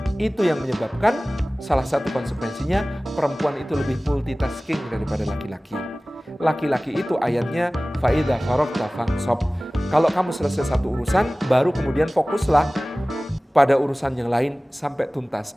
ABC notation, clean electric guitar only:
X:1
M:4/4
L:1/16
Q:"Swing 16ths" 1/4=90
K:C
V:1 name="Clean electric guitar"
z2 [_B,EGd] z3 [B,EGd] [B,EGd] z3 [B,EGd] [B,EGd] z [B,EGd] z | [_B,EGd] z2 [B,EGd] z2 [B,EGd] z3 [B,EGd] z4 [B,EGd] | z2 [_B,EGd] z3 [B,EGd] [B,EGd] z [B,EGd] z2 [B,EGd] z [B,EGd] z | [B,FAd] z2 [B,FAd] z2 [B,FAd] z3 [B,FAd] z4 [B,FAd] |
z2 [_B,EAd] z3 [B,EAd] [B,EAd] z [B,EAd] z2 [B,EAd] z [B,EAd] z |]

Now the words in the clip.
Itu yang menyebabkan Salah satu konsekuensinya perempuan itu lebih multitasking daripada laki-laki. Laki-laki itu ayatnya faida farok tafang sob. Kalau kamu selesai satu urusan, baru kemudian fokuslah pada urusan yang lain sampai tuntas.